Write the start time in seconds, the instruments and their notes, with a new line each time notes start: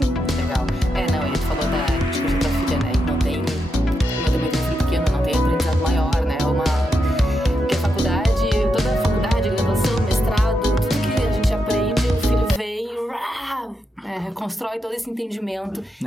Already playing: analog synth pad B3 F#4 E5, noise sweep
0.02 synth arpeggio sound F#3, synth keys F#3 B3 E4, soft synth lead B3, kick, closed hi-hat
0.15 analog synth bass E1, synth arpeggio sound E4
0.29 analog synth bass E1, synth arpeggio sound B3, snare, closed hi-hat
0.42 synth arpeggio sound E5
0.55 analog synth bass E1, synth arpeggio sound E3, synth keys F#3 B3 C#4, kick, closed hi-hat
0.69 mid tom
0.81 analog synth bass E1, synth arpeggio sound F#3, soft synth lead B3, kick, closed hi-hat
0.95 synth arpeggio sound E4
1.08 analog synth bass F#1, synth keys F#3 B3 E4, synth arpeggio sound B3, closed hi-hat, mid tom
1.21 synth arpeggio sound E5
1.35 analog synth bass E1, synth arpeggio sound E3, soft synth lead E4, snare, closed hi-hat
1.61 analog synth bass F#1, synth keys F#3 B3 E4, closed hi-hat
1.75 synth arpeggio sound E4
1.88 analog synth bass E1, synth arpeggio sound E3, soft synth lead E4, kick, closed hi-hat
2.01 synth arpeggio sound B3, mid tom
2.14 synth arpeggio sound F#3, synth keys F#3 B3 E4, soft synth lead C#4, closed hi-hat
2.28 analog synth bass E1, synth arpeggio sound E4
2.41 analog synth bass E1, synth arpeggio sound B3, snare, closed hi-hat
2.54 synth arpeggio sound E5
2.67 analog synth bass E1, synth arpeggio sound E3, synth keys F#3 B3 C#4, soft synth lead B3, closed hi-hat
2.81 mid tom
2.94 analog synth bass E1, synth arpeggio sound F#3, kick, closed hi-hat
3.07 synth arpeggio sound E4
3.21 analog synth bass F#1, synth keys F#3 B3 E4, synth arpeggio sound B3, kick, closed hi-hat
3.34 synth arpeggio sound E5
3.47 analog synth bass E1, synth arpeggio sound E3, snare, closed hi-hat
3.74 analog synth bass A1, synth keys F#3 B3 C#4, closed hi-hat
3.87 synth arpeggio sound E4
4.00 analog synth bass B1, analog synth pad C#3 B3 D#4, soft synth lead B4, kick, crash
4.27 analog synth bass B1, synth keys B3 C#4 D#4, kick, closed hi-hat
4.53 analog synth bass B1, soft synth lead D#5, snare, closed hi-hat
4.80 analog synth bass B1, synth keys B3 C#4 D#4, soft synth lead D#5, closed hi-hat, mid tom
5.07 analog synth bass B1, soft synth lead C#5, kick, closed hi-hat
5.33 analog synth bass B1, synth keys B3 C#4 D#4, soft synth lead B4, closed hi-hat
5.60 analog synth bass D#2, snare, closed hi-hat
5.73 mid tom
5.86 analog synth bass B1, synth keys B3 C#4 F#4, closed hi-hat
6.13 analog synth bass C#2, analog synth pad B3 E4, soft synth lead B4, kick, closed hi-hat
6.39 analog synth bass C#2, synth keys B3 C#4 E4, closed hi-hat
6.65 analog synth bass C#2, soft synth lead D#5, snare, closed hi-hat
6.92 analog synth bass C#2, synth keys B3 C#4 D#4, soft synth lead D#5, closed hi-hat, mid tom
7.18 analog synth bass C#2, soft synth lead C#5, kick, closed hi-hat
7.45 analog synth bass C#2, synth keys B3 C#4 E4, soft synth lead B4, kick, closed hi-hat
7.72 analog synth bass E2, snare, closed hi-hat
7.85 mid tom
7.99 analog synth bass E1, synth keys B3 C#4 D#4, closed hi-hat
8.25 analog synth bass F#1, analog synth pad A2 G#3 F#4, soft synth lead C#5, kick, closed hi-hat
8.52 analog synth bass F#1, synth keys A3 F#4 G#4, soft synth lead C#5, kick, closed hi-hat
8.78 analog synth bass F#1, soft synth lead D#5, snare, closed hi-hat
9.05 analog synth bass F#1, synth keys A3 F#4 G#4, closed hi-hat, mid tom
9.31 analog synth bass F#1, soft synth lead C#5, kick, closed hi-hat
9.58 analog synth bass F#1, synth keys A3 F#4 G#4, soft synth lead B4, closed hi-hat
9.84 analog synth bass A1, snare, closed hi-hat
9.97 mid tom
10.11 analog synth bass F#1, synth keys A3 F#4 B4, closed hi-hat
10.37 analog synth bass G#1, analog synth pad B2 D#4, soft synth lead B4, kick, closed hi-hat
10.64 analog synth bass G#1, synth keys B3 D#4 G#4, closed hi-hat
10.77 mid tom
10.91 analog synth bass G#1, soft synth lead D#5, snare, closed hi-hat
11.17 analog synth bass G#1, synth keys B3 D#4 G#4, closed hi-hat, mid tom
11.44 analog synth bass G#1, soft synth lead D#5, kick, closed hi-hat
11.70 analog synth bass G#1, synth keys B3 D#4 G#4, closed hi-hat
11.97 analog synth bass B1, snare, closed hi-hat
12.10 mid tom
12.23 analog synth bass A1, synth keys B3 D#4 G#4, soft synth lead D#5, closed hi-hat
12.50 analog synth bass B1, soft synth lead C#5, kick, crash